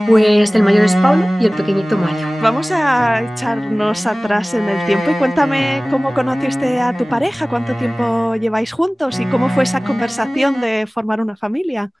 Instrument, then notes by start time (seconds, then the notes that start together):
cello
Already playing: G#3
0.50 F#3
1.52 D#3
2.99 B2
3.47 C#3
3.75 D#3
3.88 F3
3.99 F#3
4.05 G#3
4.14 A#3
4.24 G#3
4.32 F#3
4.44 F3
5.38 D#3
5.61 B2
5.85 C#3
6.09 B2
6.33 C#3
6.62 D#3
6.76 F3
6.86 F#3
6.95 F3
7.01 D#3
7.09 C#3
7.18 B2
7.28 A#2
9.09 B2 F#3
9.84 G#3
9.99 B3
10.08 A#3
10.17 B3
10.24 C#4
10.34 D#4
10.43 C#4
10.54 B3